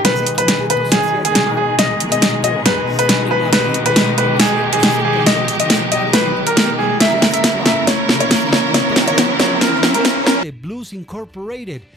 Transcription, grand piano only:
\new Staff \with { instrumentName = "Grand piano" } { \time 4/4 \key gis \minor \tempo 4 = 138 b'8 r16 b'8 r16 b'16 r16 gis'8 r16 gis'8 r16 gis'16 r16 | dis''8 r16 dis''8 r16 dis''16 r16 b'8 r16 b'8 r16 b'16 r16 | b'8 r16 b'8 r16 b'16 r16 gis'8 r16 gis'8 r16 gis'16 r16 | dis''8 r16 dis''8 r16 dis''16 r16 b'8 r16 ais'8 r16 gis'16 r16 |
e''8 r16 e''8 r16 e''16 r16 cis''8 r16 cis''8 r16 cis''16 r16 | cis''8 r16 cis''8 r16 cis''16 r16 ais'8 r16 ais'8 r16 ais'16 r16 | }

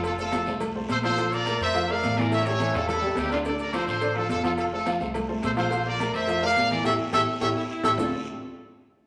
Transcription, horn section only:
\new Staff \with { instrumentName = "Horn section" } { \time 4/4 \key d \minor \tempo 4 = 212 <f' a'>8 <f' a'>4 r4. <a' c''>8 <a' c''>8~ | <a' c''>8 <bes' d''>4 <c'' e''>4 <d'' f''>4 <bes' d''>8 | <cis'' e''>8 <a' cis''>4 <f' a'>8 <e' a'>4 <e' g'>8 <d' f'>8 | <a' d''>8 <bes' d''>8 <a' c''>8 <a' c''>4 <f' a'>8 <f' a'>8 <f' a'>8 |
<f' a'>8 <f' a'>4 r4. <a' c''>8 <a' c''>8~ | <a' c''>8 <bes' d''>4 <c'' e''>4 <d'' f''>4 <bes' d''>8 | <a' cis'' e''>8 r8 <a' cis'' e''>8 r8 <a' cis'' e''>8 r4 <a' cis'' e''>8 | a'8 r2. r8 | }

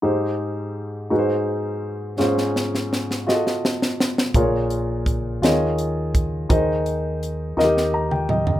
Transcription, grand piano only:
\new Staff \with { instrumentName = "Grand piano" } { \time 6/8 \key aes \major \tempo 4. = 56 << { r2. | r2. | r2. | r2 bes''16 g''16 ees''8 | } \\ { <aes, ees' g' aes' c''>4. <aes, ees' ges' aes' ces'' c''>4. | <aes, des' f' aes' c''>4. <f' ges' aes' a' ees''>4. | <bes, f' aes' bes' des''>4. <ees f' aes' des'' ees''>4. | <ees ees' aes' c'' ees''>4. <ees ees' f' g' bes' ees''>4. | } >> }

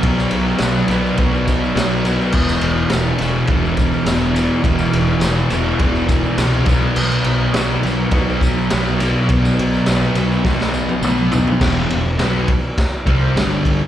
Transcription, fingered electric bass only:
\new Staff \with { instrumentName = "Fingered electric bass" } { \clef bass \time 4/4 \key e \minor \tempo 4 = 104 b,,8 b,,8 b,,8 b,,8 b,,4 b,,4 | e,,8 e,,8 e,,8 e,,8 e,,4 e,,4 | e,,8 e,,8 e,,8 e,,8 e,,4 c,8 b,,8 | b,,8 b,,8 b,,8 b,,8 b,,4 b,,4 |
b,,8 b,,8 b,,8 b,,8 b,,4 b,,4 | e,,8 e,,8 b,,8 r4 c,8 g,,4 | }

